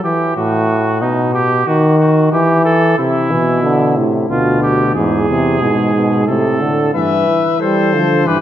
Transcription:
0.04 0.35 E3 medium
0.04 0.36 G4 medium
0.36 1.03 A2 medium
0.36 1.00 F#4 medium
1.01 1.66 B2 medium
1.01 1.33 D#4 medium
1.34 1.68 G4 medium
1.67 2.31 D#3 medium
1.67 1.99 F#4 medium
2.00 2.32 F#4 medium
2.32 2.97 E3 medium
2.32 2.64 G4 medium
2.65 2.97 A4 medium
2.98 3.32 C3 medium
2.98 4.00 E4 medium
3.31 3.99 B2 medium
3.31 3.63 E3 medium
3.63 3.98 D3 medium
3.97 4.29 A2 medium
3.97 4.29 C3 medium
4.29 4.97 D2 medium
4.29 4.94 B2 medium
4.29 4.60 F4 medium
4.62 4.94 G4 medium
4.95 5.61 E2 medium
4.95 5.28 G#2 medium
4.95 6.25 G#4 medium
5.29 5.63 C3 medium
5.61 6.29 G#2 medium
5.61 5.94 B2 medium
5.95 6.27 B2 medium
6.27 6.94 A2 medium
6.27 6.62 C3 medium
6.27 6.93 A4 medium
6.61 6.94 D3 medium
6.94 7.25 G2 medium
6.94 7.44 E3 medium
6.94 7.56 B4 medium
6.94 7.57 E5 medium
7.28 7.95 E3 medium
7.60 7.95 G3 medium
7.60 8.25 A4 medium
7.60 8.28 C5 medium
7.94 8.28 D3 medium
7.94 8.28 F3 medium
8.26 8.42 G2 medium
8.26 8.42 E3 medium
8.26 8.42 G4 medium
8.26 8.42 B4 medium

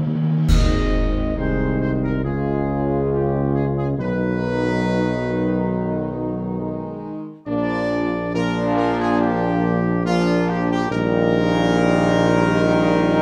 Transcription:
0.00 0.11 D#2 medium
0.00 0.16 A#2 medium
0.00 0.16 D#3 medium
0.07 0.14 D#3 loud
0.15 0.21 D#3 loud
0.23 0.29 D#3 loud
0.30 0.37 D#3 medium
0.38 0.45 D#3 medium
0.48 1.39 G#1 medium
0.48 1.33 D#3 medium
0.48 1.34 G#3 medium
0.48 1.33 C4 medium
0.48 1.33 D#4 medium
0.48 1.33 D#5 loud
0.48 concert bass drum medium
0.48 crash medium
1.36 2.25 C2 medium
1.36 2.20 D#3 medium
1.36 2.20 G#3 medium
1.36 2.20 C4 medium
1.36 2.20 D#4 medium
1.36 1.79 C5 loud
1.81 1.90 C5 loud
2.03 2.23 A#4 medium
2.23 3.97 C#2 medium
2.23 3.98 C#3 medium
2.23 3.94 G#3 medium
2.23 3.98 C#4 medium
2.23 3.98 F4 medium
2.23 3.07 G#4 loud
3.11 3.55 G4 medium
3.54 3.64 G#4 medium
3.77 3.86 G#4 loud
3.97 7.15 B1 medium
3.97 7.43 D#3 medium
3.97 6.55 F#3 medium
3.97 7.30 D#4 medium
3.97 6.99 B4 loud
6.59 7.30 G#3 medium
7.47 10.87 A#1 medium
7.47 8.17 A#2 medium
7.47 8.17 F3 loud
7.47 8.30 A#3 medium
7.47 8.30 D4 loud
7.47 8.30 D5 loud
8.34 10.01 A#2 loud
8.34 10.01 F3 loud
8.34 10.01 A#3 medium
8.34 10.01 D4 loud
8.34 8.74 A#4 loud
8.76 8.96 A#4 loud
8.99 9.18 G#4 loud
9.20 10.01 G4 loud
10.05 10.87 A#2 medium
10.05 10.88 F3 loud
10.05 10.87 A#3 loud
10.05 10.87 D4 loud
10.05 10.45 F4 loud
10.48 10.69 G4 loud
10.70 10.90 G4 loud
10.90 13.22 A#1 loud
10.90 13.22 A#2 loud
10.90 13.22 D#3 loud
10.90 13.22 G3 loud
10.90 13.22 D#4 loud
10.90 13.22 A#4 loud

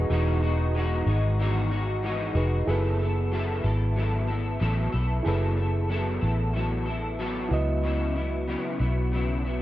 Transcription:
0.00 2.64 E3 medium
0.00 2.65 G#3 medium
0.00 2.65 B3 medium
0.00 0.11 D#4 medium
0.00 2.31 D#4 medium
0.00 2.65 D#4 medium
0.00 0.10 F#4 medium
0.00 2.31 F#4 medium
0.00 2.64 F#4 medium
0.00 2.32 G#4 medium
0.00 2.33 B4 medium
0.10 1.03 E1 loud
0.10 0.42 E3 medium
0.10 0.43 G#3 medium
0.10 0.43 D#4 medium
0.10 0.41 F#4 medium
0.43 0.75 G#3 soft
0.43 0.76 D#4 soft
0.43 0.75 F#4 medium
0.75 1.07 E3 medium
0.75 1.08 G#3 medium
0.75 1.08 D#4 medium
0.75 1.06 F#4 medium
1.06 2.32 G#1 medium
1.06 1.40 D#4 medium
1.06 1.39 F#4 medium
1.10 1.39 G#3 medium
1.40 1.72 E3 medium
1.40 1.72 G#3 medium
1.40 1.72 D#4 medium
1.40 1.70 F#4 medium
1.71 2.03 G#3 soft
1.71 2.04 D#4 medium
1.71 2.03 F#4 medium
2.03 2.35 E3 medium
2.03 2.36 G#3 medium
2.03 2.36 D#4 medium
2.03 2.34 F#4 medium
2.34 2.61 F1 medium
2.34 2.67 D#4 medium
2.34 2.69 D#4 medium
2.34 2.68 F#4 medium
2.34 2.68 F#4 soft
2.34 2.66 G#4 soft
2.34 2.68 B4 medium
2.39 2.68 G#3 soft
2.66 3.60 F#1 loud
2.66 3.00 F#3 medium
2.66 3.01 B3 medium
2.66 5.21 E4 medium
2.66 3.00 E4 medium
2.66 5.21 G#4 medium
2.66 5.22 A4 medium
2.70 2.98 A4 medium
2.70 5.23 B4 medium
2.99 3.32 B3 soft
2.99 3.32 E4 soft
2.99 3.32 A4 medium
3.32 3.64 F#3 medium
3.32 3.65 B3 medium
3.32 3.65 E4 medium
3.32 3.63 A4 medium
3.64 4.57 G#1 medium
3.64 3.96 B3 soft
3.64 3.97 E4 medium
3.64 3.97 A4 medium
3.96 4.29 F#3 medium
3.96 4.29 B3 medium
3.96 4.28 E4 medium
3.96 4.26 A4 medium
4.28 4.59 B3 soft
4.28 4.60 E4 medium
4.28 4.61 A4 medium
4.60 4.87 A1 medium
4.60 4.93 F#3 medium
4.60 4.93 B3 medium
4.60 4.93 E4 medium
4.60 4.91 A4 medium
4.92 5.19 B1 medium
4.92 5.25 B3 soft
4.92 5.26 E4 medium
4.92 5.25 A4 medium
5.23 6.18 F#1 loud
5.23 5.58 F#3 medium
5.23 5.58 B3 medium
5.23 7.46 E4 medium
5.23 7.47 G#4 medium
5.23 7.47 A4 medium
5.27 5.58 E4 medium
5.27 5.56 A4 medium
5.27 7.48 B4 medium
5.57 5.89 B3 soft
5.57 5.90 E4 soft
5.57 5.90 A4 medium
5.89 6.22 F#3 medium
5.89 6.22 B3 medium
5.89 6.22 E4 medium
5.89 6.20 A4 medium
6.21 7.47 A1 medium
6.21 6.54 B3 soft
6.21 6.55 E4 medium
6.21 6.54 A4 medium
6.54 6.86 F#3 medium
6.54 6.87 B3 medium
6.54 6.87 E4 medium
6.54 6.85 A4 medium
6.86 7.19 B3 soft
6.86 7.19 E4 medium
6.86 7.18 A4 medium
7.19 7.51 F#3 medium
7.19 7.52 B3 medium
7.19 7.49 E4 medium
7.19 7.52 A4 medium
7.49 8.54 C#2 medium
7.49 9.61 E4 medium
7.49 7.83 E4 medium
7.49 9.61 F#4 medium
7.49 9.61 B4 medium
7.53 7.83 F#3 medium
7.53 7.84 B3 medium
7.53 9.61 D#5 medium
7.83 8.15 C#3 medium
7.83 8.16 F#3 medium
7.83 8.16 B3 medium
7.83 8.14 E4 medium
8.15 8.47 F#3 soft
8.15 8.48 B3 soft
8.15 8.48 E4 medium
8.47 8.80 C#3 medium
8.47 8.80 F#3 medium
8.47 8.80 B3 medium
8.47 8.78 E4 medium
8.79 9.61 B1 medium
8.79 9.13 B3 medium
8.79 9.12 E4 medium
8.83 9.12 F#3 soft
9.12 9.44 C#3 medium
9.12 9.45 F#3 medium
9.12 9.45 B3 medium
9.12 9.43 E4 medium
9.45 9.61 F#3 soft
9.45 9.61 B3 medium
9.45 9.61 E4 medium

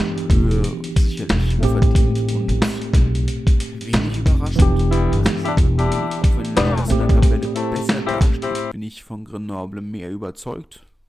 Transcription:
0.00 1.57 E3 medium
0.00 1.58 B3 medium
0.00 1.59 D4 medium
0.00 1.60 G4 medium
0.18 closed hi-hat medium
0.30 0.60 E1 loud
0.30 kick loud
0.30 closed hi-hat medium
0.51 closed hi-hat medium
0.64 closed hi-hat medium
0.84 closed hi-hat medium
0.96 kick medium
0.96 closed hi-hat medium
1.17 closed hi-hat medium
1.29 1.59 E1 medium
1.29 snare loud
1.29 closed hi-hat medium
1.50 closed hi-hat medium
1.58 4.20 A2 medium
1.58 4.21 A3 medium
1.63 2.44 A1 medium
1.63 4.22 C4 medium
1.63 4.23 G4 medium
1.63 closed hi-hat medium
1.82 kick loud
1.82 closed hi-hat medium
1.95 kick loud
1.95 closed hi-hat loud
2.15 closed hi-hat soft
2.29 closed hi-hat medium
2.48 2.60 A1 medium
2.48 closed hi-hat medium
2.62 snare loud
2.62 closed hi-hat loud
2.82 closed hi-hat medium
2.94 3.24 B1 medium
2.94 kick medium
2.94 snare soft
2.94 closed hi-hat medium
3.15 closed hi-hat medium
3.28 closed hi-hat medium
3.47 kick loud
3.47 closed hi-hat medium
3.60 closed hi-hat medium
3.81 closed hi-hat medium
3.93 4.23 A1 loud
3.93 snare loud
3.93 closed hi-hat loud
4.14 closed hi-hat medium
4.26 4.56 F1 medium
4.26 kick medium
4.26 closed hi-hat medium
4.46 closed hi-hat soft
4.56 5.08 E1 loud
4.56 6.84 E3 medium
4.56 6.85 B3 medium
4.56 kick loud
4.60 6.86 D4 medium
4.60 6.87 G4 medium
4.60 closed hi-hat loud
4.79 closed hi-hat soft
4.91 5.18 G3 medium
4.91 5.18 B3 medium
4.91 5.18 E4 loud
4.91 closed hi-hat medium
5.12 5.24 G1 medium
5.12 closed hi-hat medium
5.26 snare loud
5.26 closed hi-hat loud
5.45 5.55 D4 medium
5.45 5.55 E4 medium
5.45 5.55 G4 loud
5.45 closed hi-hat soft
5.57 5.87 E1 loud
5.57 kick medium
5.57 closed hi-hat medium
5.78 6.21 D4 medium
5.78 6.21 E4 medium
5.78 6.21 G4 medium
5.78 closed hi-hat medium
5.92 closed hi-hat medium
6.11 closed hi-hat medium
6.24 kick medium
6.24 closed hi-hat medium
6.45 closed hi-hat medium
6.56 6.87 E1 medium
6.56 6.83 G3 loud
6.56 6.83 B3 loud
6.56 6.83 D4 loud
6.56 snare loud
6.56 closed hi-hat loud
6.78 closed hi-hat medium
6.86 8.72 A2 medium
6.86 8.72 A3 medium
6.90 7.20 A1 loud
6.90 8.72 C4 medium
6.90 8.72 G4 medium
6.90 closed hi-hat medium
7.09 kick loud
7.09 closed hi-hat medium
7.22 kick loud
7.22 closed hi-hat loud
7.43 closed hi-hat soft
7.55 7.82 A3 medium
7.55 7.82 C4 medium
7.55 7.82 E4 medium
7.55 closed hi-hat medium
7.76 closed hi-hat medium
7.89 snare loud
7.89 closed hi-hat medium
8.07 8.18 C4 medium
8.07 8.18 E4 medium
8.07 8.18 G4 loud
8.07 closed hi-hat medium
8.21 kick medium
8.21 snare soft
8.21 closed hi-hat medium
8.42 8.72 C4 medium
8.42 8.72 E4 medium
8.42 8.72 G4 medium
8.42 closed hi-hat medium
8.55 closed hi-hat medium

